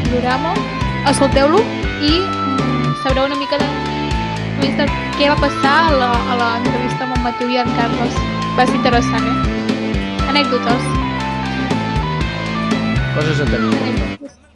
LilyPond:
<<
  \new Staff \with { instrumentName = "Lead electric guitar" } { \time 4/4 \key a \dorian \tempo 4 = 118 r8 a'8 c''8 b'8 a'8 r4 fis''8 | e''4 d''4 \tuplet 3/2 { c''4 b'8 } a'4~ | a'8 r4 b'8 \tuplet 3/2 { c''4 e''8~ e''8 d''4 } | \tuplet 3/2 { c''4 b'8 } a'2~ a'8 r8 |
c''4 d''4 e''8 r4. | \tuplet 3/2 { e''4 d''8 c''4 b'8 } a'8 g'8 \tuplet 3/2 { a'4 b'8 } | \tuplet 3/2 { c''4 d''8 } e''8 fis''4. r4 | }
  \new Staff \with { instrumentName = "Distorted electric guitar" } { \clef bass \time 4/4 \key a \dorian a,4. c4 a4 g8~ | g4 d8 r4. d4 | a,4. c4 a4 g8~ | g4 d8 r4. d4 |
a,4. c4 a4 g8~ | g4 d8 c4. a,8 dis8 | a,4. c4 a4 g8 | }
  \new Staff \with { instrumentName = "Picked electric bass" } { \clef bass \time 4/4 \key a \dorian a,,4. c,4 a,4 g,8~ | g,4 d,8 r4. d,4 | a,,4. c,4 a,4 g,8~ | g,4 d,8 r4. d,4 |
a,,4. c,4 a,4 g,8~ | g,4 d,8 c,4. a,,8 dis,8 | a,,4. c,4 a,4 g,8 | }
  \new DrumStaff \with { instrumentName = "Drums" } \drummode { \time 4/4 <bd cymr>8 cymr8 <cymr sn>8 <bd cymr>8 cymr8 <bd cymr>8 <cymr sn>8 <bd cymr>8 | <bd cymr>8 cymr8 <cymr sn>8 cymr8 <bd cymr>8 cymr8 <cymr sn>8 cymr8 | <bd cymr>8 cymr8 <cymr sn>8 <bd cymr>8 cymr8 <bd cymr>8 <cymr sn>8 <bd cymr>8 | <bd cymr>8 cymr8 <cymr sn>8 cymr8 <bd cymr>8 cymr8 sn16 sn16 sn16 sn16 |
<bd cymr>8 cymr8 <cymr sn>8 <bd cymr>8 cymr8 <bd cymr>16 sn16 <cymr sn>8 <bd cymr>8 | <bd cymr>8 cymr8 <cymr sn>8 <bd cymr>8 cymr8 cymr16 sn16 <cymr sn>8 <bd cymr>8 | <bd cymr>8 cymr8 <cymr sn>8 <bd cymr>8 cymr8 <bd cymr>8 <cymr sn>8 <bd cymr>8 | }
>>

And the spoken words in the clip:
programa, escolteu-lo i mm, sabreu una mica de més de què va passar a l'entrevista amb en Mateu i en Carles. Va ser interessant, eh? Anècdotes. Coses a tenir en compte. Anècdotes.